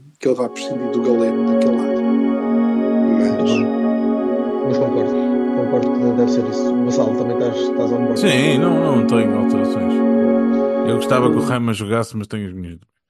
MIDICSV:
0, 0, Header, 1, 2, 480
1, 0, Start_track
1, 0, Key_signature, 6, "major"
1, 0, Tempo, 500000
1, 11046, End_track
2, 0, Start_track
2, 0, Title_t, "Ambient pad"
2, 0, Program_c, 0, 92
2, 294, Note_on_c, 0, 58, 82
2, 294, Note_on_c, 0, 61, 75
2, 294, Note_on_c, 0, 66, 75
2, 294, Note_on_c, 0, 68, 73
2, 294, Note_on_c, 0, 73, 91
2, 2034, Note_off_c, 0, 73, 0
2, 2052, Note_on_c, 0, 75, 89
2, 3775, Note_off_c, 0, 58, 0
2, 3793, Note_off_c, 0, 75, 0
2, 3808, Note_on_c, 0, 59, 83
2, 3808, Note_on_c, 0, 73, 88
2, 7290, Note_off_c, 0, 61, 0
2, 7290, Note_off_c, 0, 68, 0
2, 7291, Note_off_c, 0, 59, 0
2, 7327, Note_on_c, 0, 58, 83
2, 7327, Note_on_c, 0, 61, 73
2, 7328, Note_on_c, 0, 68, 75
2, 10808, Note_off_c, 0, 66, 0
2, 10810, Note_off_c, 0, 58, 0
2, 10845, Note_on_c, 0, 59, 84
2, 10845, Note_on_c, 0, 66, 73
2, 11046, Note_off_c, 0, 59, 0
2, 11046, Note_off_c, 0, 61, 0
2, 11046, Note_off_c, 0, 66, 0
2, 11046, Note_off_c, 0, 68, 0
2, 11046, Note_off_c, 0, 73, 0
2, 11046, End_track
0, 0, End_of_file